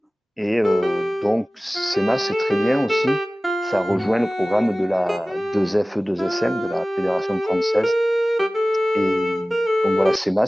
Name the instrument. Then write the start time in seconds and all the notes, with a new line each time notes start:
alto saxophone
0.64 A4
0.82 G4
1.76 F4
1.94 G4
2.32 A4
2.50 G4
2.89 A4
3.07 G4
3.44 F4
3.99 F#4
5.09 G#4
5.26 G4
6.19 F4
6.73 G4
7.46 A4
7.83 A#4
8.39 G4
8.55 A4
9.51 A#4
9.67 A4
10.05 G4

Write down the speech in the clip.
Et euh, donc, CMAS, c'est très bien aussi. Ça rejoint le programme de la 2F 2SM, de la Fédération française. Et donc voilà, CMAS,